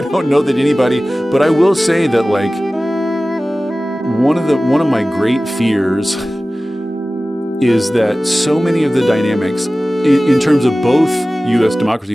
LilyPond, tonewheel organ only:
\new Staff \with { instrumentName = "Tonewheel organ" } { \time 12/8 \key e \dorian \tempo 4. = 61 <b c' eis' gis''>8 <g b e' g'>1~ <g b e' g'>4. | <g b e' g'>1. | <fis b d' fis'>1. | }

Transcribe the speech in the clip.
don't know that anybody, but I will say that like one of the one of my great fears is that so many of the dynamics in, in terms of both U.S. democracy